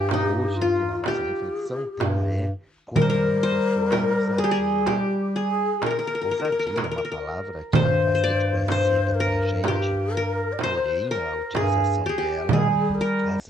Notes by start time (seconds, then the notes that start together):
Already playing: G2 G4
0.09 darbuka tek, frame drum
0.14 D#4
0.34 darbuka ka
0.56 F4, darbuka ka
0.61 F4
1.04 G4, darbuka tek, frame drum
1.08 G4
1.29 darbuka ka
1.52 darbuka ka
2.00 G2, darbuka tek, frame drum
2.48 darbuka ka
2.96 G3 A#4, darbuka dum, frame drum
3.02 C5
3.10 A#4
3.43 C5, darbuka ka
3.91 A#4, darbuka tek, frame drum
4.38 G#4, darbuka ka
4.44 G4
4.51 G#4
4.86 G4, darbuka tek, frame drum
4.91 G4
5.11 darbuka ka
5.35 G#4, darbuka ka
5.82 A#4, darbuka tek, frame drum
5.86 A#4
5.91 A#4
5.99 A#4
6.05 A#4, darbuka ka
6.15 A#4
6.21 A#4
6.30 A#4, darbuka ka
6.40 A#4
6.45 A#4
6.52 A#4
6.59 A#4
6.67 A#4
6.76 A#4, darbuka tek, frame drum
6.84 A#4
6.91 A#4
6.98 A#4
7.05 A#4
7.12 A#4
7.25 darbuka ka
7.73 G2 C5, darbuka dum, frame drum
7.78 A#4
7.83 C5
8.15 C5
8.24 D5
8.66 C5, darbuka tek, frame drum
8.72 C5
9.14 A#4, darbuka ka
9.20 A#4
9.63 G4, darbuka tek, frame drum
9.68 F4 G4
9.80 G4
9.89 darbuka ka
10.13 A#4, darbuka ka
10.52 D5
10.59 C5, darbuka tek, frame drum
10.63 C5
10.84 darbuka ka
11.00 C5
11.08 A#4, darbuka ka
11.53 G2 G#4, darbuka tek, frame drum
11.64 A#4
11.70 G#4
12.03 G4, darbuka ka
12.09 G#4
12.17 G4
12.49 G3 G#4, frame drum, darbuka dum
12.53 G#4 A#4
12.63 G#4
12.95 A#4
13.00 A#4, darbuka ka